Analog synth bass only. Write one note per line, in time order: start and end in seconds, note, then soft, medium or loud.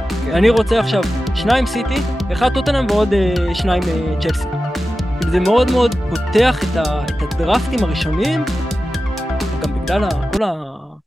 0.10 0.27 C2 loud
0.34 0.50 C2 loud
0.57 0.73 C2 loud
0.80 0.97 C3 medium
1.04 1.20 C2 medium
1.27 1.43 B1 medium
1.50 1.66 C2 loud
1.85 1.93 C2 loud
1.97 2.13 C2 loud
2.20 2.36 C2 loud
2.43 2.59 C2 loud
2.66 2.83 C3 medium
2.90 3.06 C2 loud
3.13 3.29 C2 medium
3.36 3.52 D2 loud
3.71 3.79 D2 loud
3.83 3.99 D2 loud
4.06 4.22 D2 loud
4.29 4.46 D2 loud
4.52 4.69 D3 loud
4.76 4.92 D2 medium
4.99 5.15 C2 medium
5.22 5.39 D2 loud
5.57 5.65 D2 loud
5.69 5.85 D2 loud
5.92 6.08 D2 loud
6.15 6.31 D2 loud
6.39 6.55 D3 medium
6.62 6.78 D2 medium
6.85 7.01 B1 medium
7.08 7.25 C2 loud
7.43 7.51 C2 loud
7.55 7.71 C2 loud
7.78 7.94 C2 loud
8.01 8.18 C2 loud
8.25 8.41 C3 loud
8.48 8.64 C2 medium
8.71 8.87 B1 medium
8.94 9.11 C2 loud
9.29 9.37 C2 loud
9.41 9.57 C2 loud
9.64 9.80 C2 loud
9.87 10.04 C2 loud
10.11 10.27 C3 medium
10.34 10.37 C2 loud